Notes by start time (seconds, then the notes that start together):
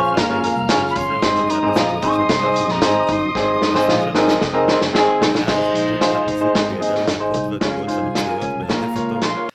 Already playing: A#1 C#4 F4 G#4 C5 F5 C#6 F6
0.17 G#1 A#3 A#5, kick, snare, closed hi-hat
0.29 C#4 F4 G#4 C#5
0.43 A#5, closed hi-hat
0.56 C2
0.69 F#1 C#4 F4 G#4 C#5, snare, closed hi-hat
0.90 B5
0.96 G1 C#4 C6, kick, closed hi-hat
1.22 G#1 G#2 C4 D#4 G#4 C5 D#5 D#6, kick, snare, closed hi-hat
1.36 closed hi-hat
1.49 D#4 A#5, closed hi-hat
1.62 G#1 C4 D#4 G#4 C5
1.75 A#1 F4, snare, closed hi-hat
2.02 G#1 C4 D#4 G#4 C5 C#6, kick, closed hi-hat
2.17 C6
2.29 C2 C4, kick, snare, closed hi-hat
2.42 C4 D#4 G#4 C5
2.56 closed hi-hat
2.68 A#1 A#5, snare
2.81 G#1 C4 D#4 G#4 C5, snare, closed hi-hat
3.09 G1 D#4 C6, kick, closed hi-hat
3.35 G#1 G#2 C4 D#4 G#4 C5, kick, snare
3.62 D#4, snare
3.74 G#1 C4 D#4 G#4 C5, snare
3.88 A#1 F4, snare
4.14 G#1 C4 D#4 G#4 A#4, snare
4.28 snare
4.41 F1 C4, kick, snare
4.53 C4 D#4 G#4 A#4
4.68 D#3 C4 G#4 G#5, snare
4.81 F#1, snare
4.93 G#1 D#3 C4 D#4 G#4 D#5, snare
5.21 A#1 D#4, snare
5.34 A#1, snare
5.47 G#1 G#2 G#3 D#4 G#4 C5, kick, snare, crash
5.74 A#1 D#4, closed hi-hat
6.01 D#4 F4 G#4 C5, snare, closed hi-hat
6.27 G#1 D#4, kick, closed hi-hat
6.41 D#4 G#4 C5
6.54 G#2 C4, kick, snare, closed hi-hat
6.80 D#2 D#4 G#4 D#5, closed hi-hat
6.95 snare
7.07 G#1, snare, closed hi-hat
7.19 D#4 G#4 C5
7.34 C2 D#4, kick, closed hi-hat
7.60 C#2 C#3 C#4 F4 G#4 C#5 F5 G#5, kick, snare, closed hi-hat
7.87 D#4 F4 G#4 C5, closed hi-hat
8.02 C2
8.15 F4 G#5, snare, closed hi-hat
8.28 F4 G#4 A#4
8.41 C#2 C#4, kick, closed hi-hat
8.55 C2
8.62 A5
8.68 A#1 A#2 A#3 F4 A#4 C#5 F5 A#5, kick, snare, closed hi-hat
8.83 muted fingered electric bass stroke
8.95 C#2 F4 A#4 C#5, closed hi-hat
9.22 A#1 C6, snare, closed hi-hat
9.35 F4 A#4 C#5